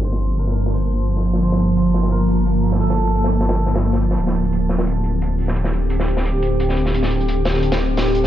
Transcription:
<<
  \new Staff \with { instrumentName = "Clean electric guitar" } { \time 4/4 \key g \minor \tempo 4 = 174 c''4 bes'4 c''2 | c''2 bes'2 | a'2.~ a'8 r8 | r1 |
r1 | r1 | }
  \new Staff \with { instrumentName = "Ambient pad" } { \time 4/4 \key g \minor <f bes a''>1~ | <f bes a''>1~ | <f bes a''>1 | <d c' g'>1~ |
<d c' g'>1~ | <d c' g'>1 | }
  \new Staff \with { instrumentName = "Detuned saw bass" } { \clef bass \time 4/4 \key g \minor g,,1~ | g,,1~ | g,,1 | d,,1~ |
d,,1~ | d,,1 | }
  \new DrumStaff \with { instrumentName = "Drums" } \drummode { \time 4/4 hh16 sn16 hh8 hh16 sn16 hh16 sn16 hh8 hh8 hh16 sn16 hh16 sn16 | hh16 sn16 hh16 hh16 hh8 <hh sn>16 sn16 hh8 hh8 hh8 hho16 sn16 | hh16 sn16 hh8 hh16 sn16 hh16 sn16 <hh sn>8 <hh sn>16 <hh sn>16 r16 <hh sn>16 hh16 sn16 | hh16 sn16 hh16 hh16 hh8 <hh sn>16 sn16 hh8 hh8 hh8 hho16 sn16 |
hh16 sn16 hh8 hh16 sn16 hh16 sn16 hh8 hh8 hh16 sn16 hh16 sn16 | hh16 sn16 hh16 hh16 hh8 <hh sn>16 sn16 hh16 <hh sn>8. <hh sn>16 sn16 hh8 | }
>>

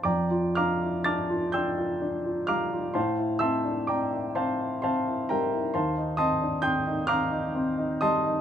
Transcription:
\new Staff \with { instrumentName = "Grand piano" } { \time 3/4 \key f \major \tempo 4 = 65 << { <d'' g'' bes'' d'''>8 <f'' bes'' d''' f'''>8 <a'' d''' f''' a'''>8 <g'' c''' e''' g'''>4 <f'' bes'' d''' f'''>8 | <c'' f'' a'' c'''>8 <e'' a'' c''' e'''>8 <d'' g'' bes'' d'''>8 <c'' f'' a'' c'''>8 <c'' f'' a'' c'''>8 <bes' e'' g'' bes''>8 | <c'' f'' a'' c'''>8 <ees'' a'' c''' ees'''>8 <g'' c''' ees''' g'''>8 <f'' bes'' d''' f'''>4 <ees'' a'' c''' ees'''>8 | } \\ { f,16 f'16 d'16 e'16 d'16 f'16 d'16 f'16 d'16 f'16 g16 f'16 | a,16 e'16 c'16 d'16 c'16 e'16 c'16 e'16 c'16 e'16 g16 e'16 | ees,16 ees'16 c'16 d'16 c'16 ees'16 c'16 ees'16 c'16 ees'16 g16 ees'16 | } >> }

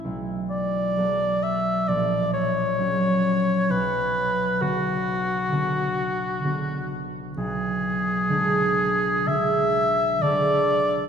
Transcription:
<<
  \new Staff \with { instrumentName = "Oboe" } { \time 4/4 \key b \dorian \tempo 4 = 65 r8 d''4 e''8 d''8 cis''4. | b'4 fis'2~ fis'8 r8 | gis'2 e''4 d''4 | }
  \new Staff \with { instrumentName = "Harp" } { \clef bass \time 4/4 \key b \dorian <b,, a>4 <fis b a'>4 ais,,4 <fis cis' fis'>4 | b,,4 <d b fis'>4 <d b fis'>4 <d b fis'>4 | b,,4 <d gis d'>4 <d gis d'>4 <d gis d'>4 | }
>>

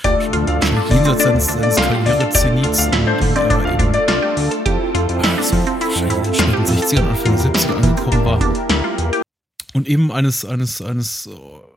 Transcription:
<<
  \new Staff \with { instrumentName = "Grand piano" } { \time 4/4 \key d \minor \tempo 4 = 104 d''16 r8 f''16 r8 d''8 d''16 r8 d''16 f''16 r16 d''16 r16 | d''16 r8 f''16 r16 c''16 r16 d''16 r16 f''16 r16 d''16 d''8. r16 | r1 | r1 | }
  \new Staff \with { instrumentName = "Analog polysynth" } { \time 4/4 \key d \minor <a d' f' a'>1~ | <a d' f' a'>1 | <c' e' f' a'>1 | <bes e' g' bes'>1 | }
  \new Staff \with { instrumentName = "Synth arpeggio sound" } { \time 4/4 \key d \minor g'8 f'8 e'16 d'8 c'16 d'8 d'8 f'16 g'8 a'16 | g'8 f'8 e'16 d'8 c'16 d'8 d'8 f'16 g'8 a'16 | g'8 f'8 e'16 d'8 c'16 e'8 e'8 f'16 g'8 a'16 | g'8 f'8 e'16 d'8 c'16 d'8 d'8 e'16 f'8 g'16 | }
  \new Staff \with { instrumentName = "Analog synth bass" } { \clef bass \time 4/4 \key d \minor d,16 r16 d,16 d,16 d,16 r16 d16 r8 d,16 d,16 r16 c,16 r16 d,16 r16 | d,16 r16 d,16 d,16 d,16 r16 d16 r8 d,16 d,16 r16 c,16 r16 d,16 r16 | f,16 r16 f,16 f,16 f,16 r16 f16 r8 f,16 f,16 r16 e,16 r16 f,16 r16 | e,16 r16 e,16 e,16 e,16 r16 e16 r8 e,16 e,16 r16 d,16 r16 e,16 r16 | }
  \new DrumStaff \with { instrumentName = "Drums" } \drummode { \time 4/4 <hh bd>8 hh16 hh16 <hh sn>8 <hho bd>16 hh16 hh8 hh16 hh16 <hh sn>8 hho16 hh16 | <hh bd>8 hh16 hh16 <hh sn>8 <hho bd>16 hh16 <hh bd>8 <hh bd>16 hh16 <hh sn>8 hho16 hh16 | <hh bd>8 hh16 hh16 <hh sn>8 <hho bd>16 hh16 hh8 hh16 hh16 <hh sn>8 hho16 hh16 | <hh bd>8 hh16 hh16 <hh sn>8 <hh bd>16 hh16 <hh bd>8 <hh bd>16 hh16 <hh sn>8 hh16 hh16 | }
>>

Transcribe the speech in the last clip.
schon wahrscheinlich jenseits seines, seines Karriere-Zenits, in dem er eben äh, so wahrscheinlich in den späten 60ern, Anfang der 70er angekommen war. Und eben eines, eines, eines